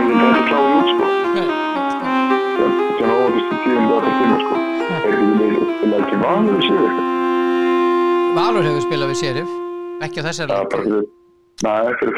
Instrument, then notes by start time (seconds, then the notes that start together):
viola
Already playing: C4
0.11 A#3
0.34 D#4
0.57 C#4
0.80 F4
1.01 G4
1.24 F4
1.49 D#4
1.75 C#4
2.02 C4
2.31 G4
2.55 F4
2.79 G#4
3.03 G4
3.27 F4
3.51 D#4
3.76 C#4
4.02 C4
4.29 G#4
4.55 E4
4.80 A#4
5.08 G4
5.37 F4
5.68 E4
5.99 C#4
6.27 F3
6.50 C4 F4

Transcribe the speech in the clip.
en ég held þetta sláði út, sko. Nei, Já, sem óvandist í tíundi átta tíma, sko. Er ekki leysið að spila ekki vanlega sjöður? Valur hefur spilað við Sheriff, ekki á þessari Já, bara fyrir, næ, fyrir